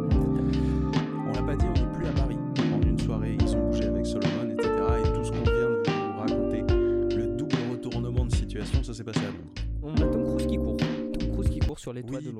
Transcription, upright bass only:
0.11 C2
1.35 A1
2.01 C2
2.16 C3
2.83 C2
2.99 A1
3.40 A#1
4.63 G1
5.04 A1
6.28 G1
7.92 B1
8.33 G1
9.57 A1
9.98 C2
11.21 A1
11.62 A#1

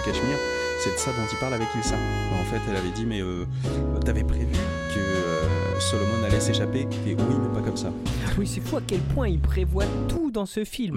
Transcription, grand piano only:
Already playing: C#4 F#4 G#4
0.09 A3 C#4 D#4
0.14 F#4
1.84 C4 D#4 E4
1.90 F#4
3.65 B3 C#4 D#4 E4 G#4
6.31 B3 C#4 D#4 E4 B4
7.17 A#3 B3 D4 F#4 G#4
9.81 B3 C#4 D4 F4 G#4

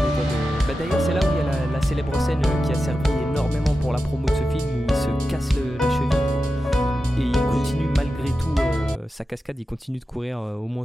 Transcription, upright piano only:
0.00 D4 D5
0.91 E3 A3 C#4 D4 C#5
1.22 D4 D5
2.12 B3 B4
2.43 E3 A3 D4 A4
3.05 A3 A4
4.27 A3 A4
4.88 C#3 A3 B3 C#4 C#5
5.79 B3 B4
6.11 C#3 A3 B3 C#4 C#5
6.65 C#5
6.72 B3 B4
7.34 C#3 A3 B3 B4
8.57 E4 E5

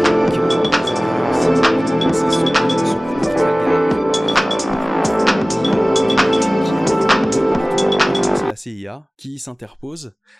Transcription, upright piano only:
Already playing: F3 E4 A4
0.03 F3 E4
0.07 A4
0.24 E3 C4
0.32 A4
1.37 E3
1.42 C4 A4
2.06 E3
2.10 C4
2.14 A4
3.22 E3 C4 D5
3.36 E3 C4 A4
3.67 E3 C4 A4
3.87 G3
3.91 C4
3.95 A4
5.00 G3
5.05 C4 A4
5.69 G3 C4
5.77 A4
6.85 G3 C4
6.89 A4
7.31 G3 C4 A4
7.51 F3
7.55 B3 G4

